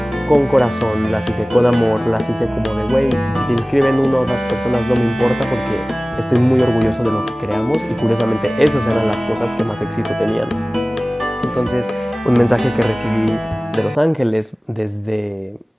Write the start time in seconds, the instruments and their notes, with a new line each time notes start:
Already playing: upright bass B1, nylon-string guitar B2 D3 A3 B3 F4, bass clarinet G3, cuban tres F4
0.11 nylon-string guitar D3 A3 B3 F4, bass clarinet F3, cuban tres A4, high conga
0.30 nylon-string guitar D3, bass clarinet A3
0.35 bass clarinet G3, nylon-string guitar A3 B3 F4, high bongo, high conga
0.58 upright bass F2, bass clarinet A3, cuban tres D5, high conga
0.81 muted nylon-string guitar stroke, high bongo, high conga
1.04 bass clarinet F3, cuban tres F4, high conga
1.27 upright bass E2, nylon-string guitar D3 A3 B3 F4, high bongo, low bongo, high conga
1.50 nylon-string guitar D3 A3 B3 F4, bass clarinet F3, cuban tres B4, high conga
1.73 nylon-string guitar B2 E3 G#3 B3 E4, bass clarinet E3, cuban tres B3, high bongo
1.96 bass clarinet E3, nylon-string guitar E3 G#3 B3 E4, high conga
2.19 nylon-string guitar E3 G#3 B3 E4, cuban tres E4, high bongo, high conga
2.42 upright bass B1, bass clarinet G#3, high bongo
2.65 bass clarinet G#3, cuban tres G#4, muted nylon-string guitar stroke, high bongo, high conga
2.88 cuban tres B4, high bongo, high conga
3.11 upright bass G1, nylon-string guitar E3 G#3 B3 E4, bass clarinet E3, high bongo, low bongo, high conga
3.35 bass clarinet D3, nylon-string guitar E3 G#3 B3 E4, cuban tres D4, high bongo, low conga
3.58 nylon-string guitar B2 D3 G3 B3 G4, high bongo, high conga
3.81 nylon-string guitar D3 G3 B3 G4, cuban tres D4, high conga
4.03 nylon-string guitar D3 G3 B3 G4, bass clarinet F3, high bongo, high conga
4.27 upright bass D2, bass clarinet G3, cuban tres B4, high conga
4.49 muted nylon-string guitar stroke, high bongo, high conga
4.74 bass clarinet A3, cuban tres G4, high conga
4.95 upright bass C2, nylon-string guitar D3 G3 B3 G4, high bongo, low bongo, high conga
5.18 nylon-string guitar D3 G3 B3 G4, cuban tres C4, high conga
5.42 nylon-string guitar C3 E3 G3 D4 E4, bass clarinet G3, cuban tres C4, high bongo, high conga
5.65 nylon-string guitar E3 G3 D4 E4, high conga
5.88 nylon-string guitar E3 G3 D4 E4, bass clarinet E3, cuban tres E4, high bongo, high conga
6.13 upright bass G2, high bongo
6.35 bass clarinet D3, cuban tres C4, muted nylon-string guitar stroke, high bongo, high conga
6.58 upright bass E2, bass clarinet E3, cuban tres E4, high bongo, high conga
6.82 upright bass D2, nylon-string guitar E3 G3 D4 E4, bass clarinet E3, high bongo, low bongo, high conga
7.04 bass clarinet D3, nylon-string guitar E3 G3 D4 E4, cuban tres D5, high bongo, high conga
7.27 nylon-string guitar D3 A3 D4 E4, high bongo, high conga
7.50 nylon-string guitar A3 D4 E4, cuban tres A4, high conga
7.74 nylon-string guitar D3 A3 D4 E4, bass clarinet F3, high bongo, high conga
7.97 upright bass A1, bass clarinet G3, cuban tres D5, high conga
8.20 muted nylon-string guitar stroke, high bongo, high conga
8.44 bass clarinet A3, cuban tres D5, high conga
8.66 upright bass E1, nylon-string guitar D3 A3 D4 E4, high bongo, low bongo, high conga
8.89 bass clarinet G#3, nylon-string guitar A3 D4 E4, cuban tres E4
9.12 nylon-string guitar B2 E3 G#3 B3 E4, cuban tres E4, high bongo, high conga
9.35 nylon-string guitar E3 G#3 B3 E4, bass clarinet G#3, high conga
9.58 nylon-string guitar E3 G#3 B3 E4, cuban tres G#4, high bongo, high conga
9.63 bass clarinet E3
9.81 upright bass G#1, high bongo
10.05 cuban tres E4, muted nylon-string guitar stroke, high bongo, high conga
10.28 upright bass A1, cuban tres G#4, high bongo, high conga
10.51 upright bass G1, nylon-string guitar E3 G#3 B3 E4, bass clarinet E3, high bongo, low bongo, high conga
10.74 bass clarinet D3, nylon-string guitar E3 G#3 B3 E4, cuban tres B4, high bongo, high conga
10.97 nylon-string guitar B2 D3 G3 B3 G4, high bongo, high conga
11.20 nylon-string guitar D3 G3 B3 G4, cuban tres D4, high conga
11.42 nylon-string guitar D3 G3 B3 G4, bass clarinet F3, high bongo, high conga
11.66 upright bass D2, bass clarinet G3, cuban tres B4, high conga
11.89 muted nylon-string guitar stroke, high bongo, high conga
12.12 bass clarinet A3, cuban tres G4, high conga
12.35 upright bass G#1, nylon-string guitar D3 G3 B3 G4, high bongo, low bongo, high conga
12.58 nylon-string guitar D3 G3 B3 G4, cuban tres B3, high conga
12.81 nylon-string guitar G#3 B3 E4, bass clarinet G#3, cuban tres B3, high bongo, high conga
13.04 nylon-string guitar B3 E4, high conga
13.27 bass clarinet E3, nylon-string guitar G#3 B3 E4, cuban tres E4, high bongo, high conga
13.51 upright bass G#2, high bongo
13.74 bass clarinet D3, cuban tres B3, muted nylon-string guitar stroke, high bongo, high conga